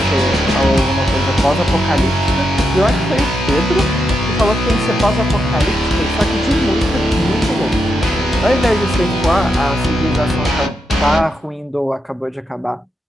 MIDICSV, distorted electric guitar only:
0, 0, Header, 1, 2, 480
1, 0, Start_track
1, 0, Tempo, 604839
1, 616, Time_signature, 4, 2, 24, 8
1, 10025, End_track
2, 0, Start_track
2, 0, Title_t, "Distorted electric guitar"
2, 0, Program_c, 0, 30
2, 6, Note_on_c, 0, 42, 99
2, 13, Note_on_c, 0, 49, 101
2, 15, Note_on_c, 0, 54, 115
2, 244, Note_off_c, 0, 42, 0
2, 247, Note_off_c, 0, 49, 0
2, 248, Note_off_c, 0, 54, 0
2, 253, Note_on_c, 0, 38, 90
2, 253, Note_on_c, 0, 45, 90
2, 360, Note_off_c, 0, 38, 0
2, 363, Note_on_c, 0, 37, 95
2, 367, Note_off_c, 0, 45, 0
2, 370, Note_on_c, 0, 49, 83
2, 371, Note_on_c, 0, 44, 93
2, 600, Note_off_c, 0, 37, 0
2, 603, Note_on_c, 0, 42, 85
2, 605, Note_off_c, 0, 44, 0
2, 605, Note_off_c, 0, 49, 0
2, 616, Note_on_c, 0, 49, 88
2, 621, Note_on_c, 0, 54, 110
2, 2507, Note_off_c, 0, 42, 0
2, 2513, Note_off_c, 0, 49, 0
2, 2523, Note_on_c, 0, 47, 85
2, 2532, Note_off_c, 0, 54, 0
2, 2532, Note_on_c, 0, 54, 101
2, 2539, Note_on_c, 0, 59, 91
2, 4431, Note_off_c, 0, 47, 0
2, 4439, Note_off_c, 0, 59, 0
2, 4444, Note_on_c, 0, 38, 80
2, 4452, Note_off_c, 0, 54, 0
2, 4455, Note_on_c, 0, 45, 94
2, 4464, Note_on_c, 0, 50, 88
2, 6355, Note_off_c, 0, 38, 0
2, 6361, Note_off_c, 0, 45, 0
2, 6365, Note_off_c, 0, 50, 0
2, 6366, Note_on_c, 0, 47, 76
2, 6372, Note_on_c, 0, 54, 103
2, 6382, Note_on_c, 0, 59, 89
2, 8278, Note_off_c, 0, 47, 0
2, 8281, Note_off_c, 0, 54, 0
2, 8286, Note_off_c, 0, 59, 0
2, 8293, Note_on_c, 0, 37, 78
2, 8298, Note_on_c, 0, 44, 89
2, 8303, Note_on_c, 0, 49, 103
2, 8439, Note_off_c, 0, 37, 0
2, 8441, Note_off_c, 0, 44, 0
2, 8443, Note_off_c, 0, 49, 0
2, 8652, Note_on_c, 0, 37, 77
2, 8655, Note_on_c, 0, 44, 77
2, 8663, Note_on_c, 0, 49, 84
2, 8846, Note_off_c, 0, 37, 0
2, 8848, Note_off_c, 0, 44, 0
2, 8852, Note_off_c, 0, 49, 0
2, 10025, End_track
0, 0, End_of_file